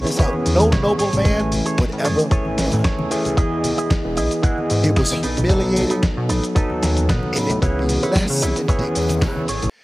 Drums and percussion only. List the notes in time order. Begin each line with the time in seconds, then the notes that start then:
0.07 closed hi-hat, shaker
0.19 kick, closed hi-hat, shaker
0.33 high conga
0.46 open hi-hat, shaker
0.59 closed hi-hat, muted conga, high conga, shaker
0.72 kick, snare, closed hi-hat, shaker
0.86 high conga, low conga
0.99 open hi-hat, shaker
1.13 closed hi-hat, muted conga, low conga, shaker
1.25 kick, closed hi-hat, shaker
1.40 closed hi-hat
1.52 open hi-hat, muted conga, low conga, shaker
1.66 closed hi-hat, shaker
1.78 kick, snare, closed hi-hat, shaker
1.92 closed hi-hat
2.05 open hi-hat, shaker
2.19 closed hi-hat, shaker
2.31 kick, closed hi-hat, shaker
2.45 high conga
2.58 snare, open hi-hat, shaker
2.72 closed hi-hat, high conga, shaker
2.84 kick, snare, closed hi-hat, shaker
2.99 high conga, low conga
3.11 open hi-hat, shaker
3.25 closed hi-hat, muted conga, low conga, shaker
3.37 kick, closed hi-hat, shaker
3.64 open hi-hat, low conga, shaker
3.78 closed hi-hat, shaker
3.90 kick, snare, closed hi-hat, shaker
4.17 open hi-hat, shaker
4.31 closed hi-hat, shaker
4.43 kick, closed hi-hat, shaker
4.58 high conga
4.70 open hi-hat, shaker
4.83 closed hi-hat, muted conga, high conga, shaker
4.96 kick, snare, closed hi-hat, shaker
5.11 high conga, low conga
5.23 open hi-hat, shaker
5.37 closed hi-hat, muted conga, low conga, shaker
5.49 kick, closed hi-hat, shaker
5.76 open hi-hat, muted conga, low conga, shaker
5.90 closed hi-hat, shaker
6.03 kick, snare, closed hi-hat, shaker
6.29 open hi-hat, shaker
6.43 closed hi-hat, shaker
6.56 kick, closed hi-hat, shaker
6.70 high conga
6.83 snare, open hi-hat, shaker
6.97 closed hi-hat, high conga, shaker
7.09 kick, snare, closed hi-hat, shaker
7.23 high conga, low conga
7.36 open hi-hat, shaker
7.49 closed hi-hat, muted conga, low conga, shaker
7.62 kick, closed hi-hat, shaker
7.89 open hi-hat, low conga, shaker
8.03 closed hi-hat, shaker
8.15 kick, snare, closed hi-hat, shaker
8.42 open hi-hat, shaker
8.56 closed hi-hat, shaker
8.68 kick, closed hi-hat, shaker
8.83 high conga
8.95 open hi-hat, shaker
9.09 closed hi-hat, muted conga, high conga, shaker
9.21 kick, snare, closed hi-hat, shaker
9.36 high conga, low conga
9.48 open hi-hat, shaker
9.62 closed hi-hat, muted conga, low conga, shaker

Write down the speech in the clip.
this out. No noble man would ever run. It was humiliating and it would be less than dignified